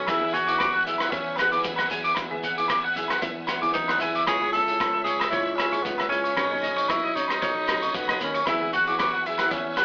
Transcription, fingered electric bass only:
0, 0, Header, 1, 2, 480
1, 0, Start_track
1, 0, Key_signature, 4, "major"
1, 0, Tempo, 524476
1, 71, Time_signature, 4, 2, 24, 8
1, 9007, End_track
2, 0, Start_track
2, 0, Title_t, "Fingered electric bass"
2, 0, Program_c, 0, 33
2, 74, Note_on_c, 0, 40, 82
2, 995, Note_off_c, 0, 40, 0
2, 1026, Note_on_c, 0, 40, 92
2, 1478, Note_off_c, 0, 40, 0
2, 1508, Note_on_c, 0, 40, 80
2, 1733, Note_off_c, 0, 40, 0
2, 1748, Note_on_c, 0, 40, 84
2, 1974, Note_off_c, 0, 40, 0
2, 1983, Note_on_c, 0, 40, 89
2, 2909, Note_off_c, 0, 40, 0
2, 2949, Note_on_c, 0, 40, 95
2, 3399, Note_off_c, 0, 40, 0
2, 3433, Note_on_c, 0, 40, 82
2, 3656, Note_off_c, 0, 40, 0
2, 3674, Note_on_c, 0, 40, 79
2, 3896, Note_off_c, 0, 40, 0
2, 3914, Note_on_c, 0, 37, 86
2, 4834, Note_off_c, 0, 37, 0
2, 4877, Note_on_c, 0, 37, 95
2, 5323, Note_off_c, 0, 37, 0
2, 5356, Note_on_c, 0, 37, 76
2, 5577, Note_off_c, 0, 37, 0
2, 5593, Note_on_c, 0, 37, 80
2, 5816, Note_off_c, 0, 37, 0
2, 5835, Note_on_c, 0, 35, 75
2, 6755, Note_off_c, 0, 35, 0
2, 6793, Note_on_c, 0, 35, 90
2, 7241, Note_off_c, 0, 35, 0
2, 7271, Note_on_c, 0, 35, 74
2, 7495, Note_off_c, 0, 35, 0
2, 7513, Note_on_c, 0, 39, 80
2, 7736, Note_off_c, 0, 39, 0
2, 7749, Note_on_c, 0, 40, 81
2, 8673, Note_off_c, 0, 40, 0
2, 8706, Note_on_c, 0, 40, 89
2, 9007, Note_off_c, 0, 40, 0
2, 9007, End_track
0, 0, End_of_file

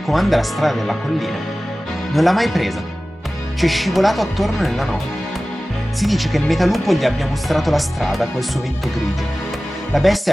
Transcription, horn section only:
0, 0, Header, 1, 2, 480
1, 0, Start_track
1, 0, Key_signature, 4, "minor"
1, 0, Tempo, 697674
1, 319, Time_signature, 4, 2, 24, 8
1, 6989, End_track
2, 0, Start_track
2, 0, Title_t, "Horn section"
2, 0, Program_c, 0, 61
2, 71, Note_on_c, 0, 68, 85
2, 71, Note_on_c, 0, 73, 101
2, 72, Note_on_c, 0, 57, 84
2, 1015, Note_off_c, 0, 73, 0
2, 1016, Note_off_c, 0, 57, 0
2, 1016, Note_off_c, 0, 68, 0
2, 1284, Note_on_c, 0, 71, 94
2, 1285, Note_on_c, 0, 56, 82
2, 1285, Note_on_c, 0, 66, 86
2, 1987, Note_off_c, 0, 56, 0
2, 1987, Note_off_c, 0, 66, 0
2, 1987, Note_off_c, 0, 71, 0
2, 2482, Note_on_c, 0, 64, 82
2, 2482, Note_on_c, 0, 71, 89
2, 2483, Note_on_c, 0, 56, 84
2, 2592, Note_off_c, 0, 64, 0
2, 2592, Note_off_c, 0, 71, 0
2, 2593, Note_off_c, 0, 56, 0
2, 3197, Note_on_c, 0, 71, 105
2, 3198, Note_on_c, 0, 56, 96
2, 3198, Note_on_c, 0, 66, 101
2, 3402, Note_off_c, 0, 56, 0
2, 3402, Note_off_c, 0, 66, 0
2, 3402, Note_off_c, 0, 71, 0
2, 4406, Note_on_c, 0, 57, 77
2, 4407, Note_on_c, 0, 68, 82
2, 4407, Note_on_c, 0, 73, 97
2, 4517, Note_off_c, 0, 57, 0
2, 4517, Note_off_c, 0, 68, 0
2, 4517, Note_off_c, 0, 73, 0
2, 5119, Note_on_c, 0, 56, 94
2, 5119, Note_on_c, 0, 66, 92
2, 5120, Note_on_c, 0, 71, 104
2, 5272, Note_off_c, 0, 56, 0
2, 5272, Note_off_c, 0, 66, 0
2, 5272, Note_off_c, 0, 71, 0
2, 6315, Note_on_c, 0, 64, 81
2, 6316, Note_on_c, 0, 56, 85
2, 6316, Note_on_c, 0, 71, 85
2, 6425, Note_off_c, 0, 64, 0
2, 6426, Note_off_c, 0, 56, 0
2, 6426, Note_off_c, 0, 71, 0
2, 6989, End_track
0, 0, End_of_file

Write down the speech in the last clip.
comanda la strada della collina. Non l'ha mai presa. Ci è scivolato attorno nella notte. Si dice che il metalupo gli abbia mostrato la strada col suo vento grigio. La bestia